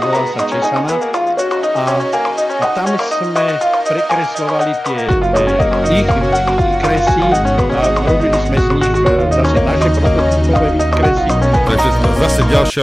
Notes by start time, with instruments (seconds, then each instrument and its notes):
Already playing: detuned saw bass G#1, analog synth pad B2 G#3 F#4, felt piano D#5
0.02 grand piano D#4, percussion blips, shaker
0.13 grand piano B3, felt piano A#5, shaker
0.27 shaker
0.39 grand piano D#4, percussion blips, shaker
0.51 grand piano C#4, shaker
0.62 grand piano D#4, felt piano G#5, shaker
0.76 percussion blips, shaker
0.88 grand piano B3, shaker
1.01 grand piano A#3, shaker
1.13 detuned saw bass D#2, analog synth pad C#3 F#3 D#4, grand piano F4, percussion blips, shaker
1.27 shaker
1.37 grand piano F#4, felt piano C#5, shaker
1.51 grand piano F#4, percussion blips, shaker
1.63 grand piano D#4, shaker
1.76 shaker
1.87 grand piano C#4, percussion blips, shaker
2.00 grand piano C#4, shaker
2.13 grand piano A#3, felt piano G#5, shaker
2.25 percussion blips, shaker
2.38 grand piano D#4, shaker
2.49 grand piano C#4, shaker
2.62 grand piano D#4, felt piano F#5, percussion blips, shaker
2.75 shaker
2.86 grand piano C#4, shaker
2.99 grand piano A#3, percussion blips, shaker
3.11 detuned saw bass B1, analog synth pad B2 A#3, grand piano D#4, shaker
3.24 shaker
3.35 grand piano F#4, felt piano D#5, percussion blips, shaker
3.48 grand piano F#4, shaker
3.61 grand piano F4, shaker
3.74 percussion blips, shaker
3.86 grand piano D#4, shaker
3.98 grand piano D#4, shaker
4.09 grand piano A#3, felt piano G#5, percussion blips, shaker
4.24 shaker
4.34 grand piano D#4, shaker
4.47 grand piano C#4, percussion blips, shaker
4.59 grand piano D#4, felt piano F#5, shaker
4.74 shaker
4.84 grand piano B3, percussion blips, shaker
4.96 grand piano A#3, shaker
5.09 detuned saw bass F#1, analog synth pad F#3 A#3 F#4, grand piano F#4, kick, shaker
5.22 grand piano F4, shaker
5.33 grand piano D#4, felt piano C#5, percussion blips, shaker
5.47 grand piano C#4, shaker
5.59 grand piano A#3, felt piano D#5, kick, shaker
5.71 grand piano C#4, percussion blips, shaker
5.84 grand piano D#4, shaker
5.98 shaker
6.08 grand piano A#3, felt piano F5, kick, percussion blips, shaker
6.21 grand piano C#4, shaker
6.32 felt piano F#5, shaker
6.48 percussion blips, shaker
6.58 grand piano F4, kick, shaker
6.72 shaker
6.83 grand piano F4, percussion blips, shaker
6.96 grand piano F4, shaker
7.07 detuned saw bass G#1, analog synth pad B2 G#3, grand piano F#4, felt piano G#5, kick, shaker
7.20 grand piano F4, percussion blips, shaker
7.31 grand piano D#4, felt piano F#5, shaker
7.45 grand piano C#4, shaker
7.58 grand piano B3, kick, percussion blips, shaker
7.70 grand piano C#4, shaker
7.82 grand piano D#4, shaker
7.96 percussion blips, shaker
8.07 grand piano B3, felt piano D#5, kick, shaker
8.20 grand piano D#4, shaker
8.33 percussion blips, shaker
8.45 shaker
8.57 grand piano F#4, kick, shaker
8.70 percussion blips, shaker
8.81 grand piano F#4, shaker
8.94 grand piano F#4, shaker
9.05 detuned saw bass D#2, analog synth pad C#3 F#3 D#4, grand piano F#4, felt piano C#5, kick, percussion blips, shaker
9.18 grand piano F4, shaker
9.31 grand piano D#4, shaker
9.44 grand piano C#4, percussion blips, shaker
9.56 grand piano A#3, felt piano C#5, kick, shaker
9.68 grand piano C#4, shaker
9.81 grand piano D#4, percussion blips, shaker
9.94 shaker
10.04 grand piano A#3, felt piano D#5, kick, shaker
10.18 grand piano C#4, percussion blips, shaker
10.31 shaker
10.44 shaker
10.53 grand piano D#4, felt piano F5, kick, percussion blips, shaker
10.68 shaker
10.79 grand piano D#4, shaker
10.92 grand piano D#4, percussion blips, shaker
11.03 detuned saw bass B1, analog synth pad B2 A#3 D#4, grand piano F#4, felt piano F#5, kick, shaker
11.17 grand piano F4, shaker
11.29 grand piano D#4, percussion blips, shaker
11.42 grand piano C#4, shaker
11.53 grand piano B3, felt piano G#5, kick, shaker
11.67 grand piano C#4, percussion blips, shaker
11.78 grand piano D#4, felt piano A#5, shaker
11.92 shaker
12.04 grand piano A#3, kick, percussion blips, shaker
12.16 grand piano C#4, shaker
12.29 shaker
12.41 percussion blips, shaker
12.54 grand piano D#4, kick, shaker
12.66 shaker